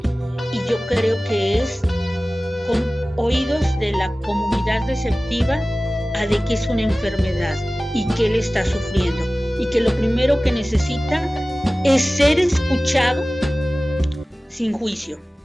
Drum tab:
HH |x-xx-xx-xx-x|x-xx-xx-xx-x|x-xx-xx-xx-x|x-xx-xx-xx-x|
SD |---o-----o--|---o-----o-o|---o-----o--|---o-----o--|
BD |o----oo----o|o----oo----o|o----oo----o|o----oo----o|